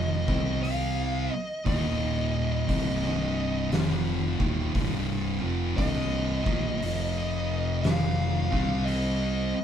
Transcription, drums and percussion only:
0.28 kick
0.64 open hi-hat
1.66 kick, open hi-hat
2.69 kick, open hi-hat
3.03 snare
3.72 snare, open hi-hat
4.40 kick
4.75 kick, open hi-hat
5.78 kick, open hi-hat
6.46 kick
6.82 open hi-hat
7.84 snare, open hi-hat
8.53 kick
8.87 open hi-hat

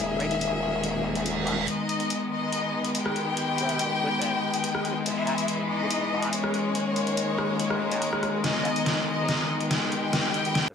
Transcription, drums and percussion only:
0.20 closed hi-hat
0.31 closed hi-hat
0.41 closed hi-hat
0.83 closed hi-hat
1.15 closed hi-hat
1.26 closed hi-hat
1.47 closed hi-hat
1.68 closed hi-hat
1.89 closed hi-hat
2.00 closed hi-hat
2.10 closed hi-hat
2.52 closed hi-hat
2.85 closed hi-hat
2.95 closed hi-hat
3.06 cross-stick
3.16 closed hi-hat
3.37 closed hi-hat
3.58 closed hi-hat
3.69 closed hi-hat
3.79 closed hi-hat
4.22 closed hi-hat
4.54 closed hi-hat
4.64 closed hi-hat
4.75 cross-stick
4.85 closed hi-hat
5.06 closed hi-hat
5.27 closed hi-hat
5.38 closed hi-hat
5.48 closed hi-hat
5.90 closed hi-hat
6.22 closed hi-hat
6.33 closed hi-hat
6.44 cross-stick
6.54 closed hi-hat
6.75 closed hi-hat
6.96 closed hi-hat
7.07 closed hi-hat
7.17 closed hi-hat
7.38 cross-stick
7.60 closed hi-hat
7.70 cross-stick
7.92 closed hi-hat
8.02 closed hi-hat
8.13 cross-stick
8.23 cross-stick, closed hi-hat
8.44 snare, closed hi-hat
8.65 closed hi-hat
8.76 closed hi-hat
8.86 snare, closed hi-hat
9.29 snare, closed hi-hat
9.61 closed hi-hat
9.71 snare, closed hi-hat
9.92 closed hi-hat
10.13 snare, closed hi-hat
10.34 closed hi-hat
10.45 closed hi-hat
10.55 snare, closed hi-hat

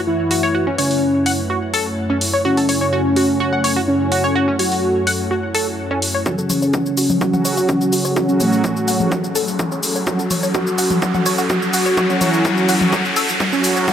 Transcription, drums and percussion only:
0.31 open hi-hat
0.78 open hi-hat
0.91 open hi-hat
1.26 open hi-hat
1.74 open hi-hat
2.21 open hi-hat
2.57 open hi-hat
2.69 open hi-hat
3.16 open hi-hat
3.64 open hi-hat
4.12 open hi-hat
4.59 open hi-hat
4.72 open hi-hat
5.07 open hi-hat
5.55 open hi-hat
6.02 open hi-hat
6.26 kick, mid tom, shaker
6.38 shaker
6.50 open hi-hat, mid tom, shaker
6.62 shaker
6.74 kick, mid tom, shaker
6.86 shaker
6.97 open hi-hat, shaker
7.10 mid tom, shaker
7.21 kick, mid tom, shaker
7.34 mid tom, shaker
7.45 open hi-hat, shaker
7.57 shaker
7.69 kick, mid tom, shaker
7.81 shaker
7.93 open hi-hat, shaker
8.05 shaker
8.16 kick, mid tom, shaker
8.29 shaker
8.40 open hi-hat, mid tom, shaker
8.53 shaker
8.64 kick, mid tom, shaker
8.76 shaker
8.88 open hi-hat, shaker
9.00 mid tom, shaker
9.12 kick, mid tom, shaker
9.24 shaker
9.35 open hi-hat, shaker
9.48 shaker
9.59 kick, mid tom, shaker
9.72 shaker
9.83 open hi-hat, shaker
9.95 shaker
10.07 kick, mid tom, shaker
10.19 shaker
10.31 open hi-hat, mid tom, shaker
10.43 shaker
10.55 kick, mid tom, shaker
10.67 shaker
10.78 open hi-hat, shaker
10.91 mid tom, shaker
11.02 kick, mid tom, shaker
11.14 mid tom, shaker
11.26 open hi-hat, shaker
11.38 shaker
11.50 kick, mid tom, shaker
11.62 shaker
11.73 open hi-hat, shaker
11.86 shaker
11.97 kick, mid tom, shaker
12.10 shaker
12.21 open hi-hat, mid tom, shaker
12.34 shaker
12.45 kick, mid tom, shaker
12.57 shaker
12.69 open hi-hat, shaker
12.81 mid tom, shaker
12.93 kick, mid tom, shaker
13.05 shaker
13.16 open hi-hat, shaker
13.29 shaker
13.40 kick, mid tom, shaker
13.53 shaker
13.64 open hi-hat, shaker
13.76 shaker
13.88 kick, mid tom, shaker

